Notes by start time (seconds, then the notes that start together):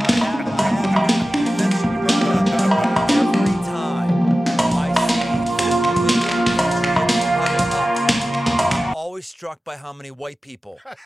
Already playing: C#3 G#3 D#4
0.01 finger snap
0.05 finger snap
0.09 A#3, finger snap, kick, snare, closed hi-hat
0.13 finger snap, snare
0.17 finger snap, snare
0.21 A#3, cowbell
0.34 C#4
0.46 G#1 A#3
0.59 G1 F3 G3 A#3 G4, closed hi-hat, cowbell
0.71 A#3
0.84 G3, finger snap
0.96 cowbell
1.09 A#3, snare, closed hi-hat
1.21 kick
1.34 D4, finger snap
1.46 A#3, closed hi-hat
1.59 G3, closed hi-hat
1.71 finger snap, closed hi-hat
1.84 A#3, kick
1.96 A#3
2.09 D4, snare, closed hi-hat
2.21 A#3, finger snap
2.34 G3, kick
2.46 A#3, snare
2.59 G3, closed hi-hat
2.71 cowbell
2.84 A#3, finger snap
2.96 kick, closed hi-hat, cowbell
3.09 D4, snare, closed hi-hat
3.21 A#3
3.34 G3, finger snap
3.46 kick, closed hi-hat
4.09 high tom
4.21 high tom
4.25 high tom
4.28 high tom
4.31 high tom
4.46 snare
4.59 A#1 C#3 A#3 F4, finger snap, closed hi-hat, cowbell
4.71 kick, closed hi-hat
4.96 finger snap, cowbell
5.09 snare, closed hi-hat
5.21 finger snap
5.34 kick
5.46 closed hi-hat
5.59 F1, finger snap, closed hi-hat
5.71 closed hi-hat
5.84 A#1, finger snap
5.96 kick, closed hi-hat
6.09 snare, closed hi-hat
6.21 finger snap, closed hi-hat
6.24 finger snap
6.26 finger snap
6.29 finger snap
6.31 finger snap
6.46 finger snap, kick, snare, closed hi-hat
6.59 A#1, closed hi-hat, cowbell
6.71 closed hi-hat
6.84 finger snap
6.96 kick, cowbell
7.09 finger snap, snare, closed hi-hat
7.21 closed hi-hat
7.46 finger snap, closed hi-hat
7.59 kick, closed hi-hat
7.71 closed hi-hat
7.96 closed hi-hat
8.09 finger snap, kick, snare, closed hi-hat
8.21 closed hi-hat
8.34 finger snap
8.46 D#2, snare, closed hi-hat
8.59 F#1 F#4, closed hi-hat, cowbell
8.71 finger snap, kick, closed hi-hat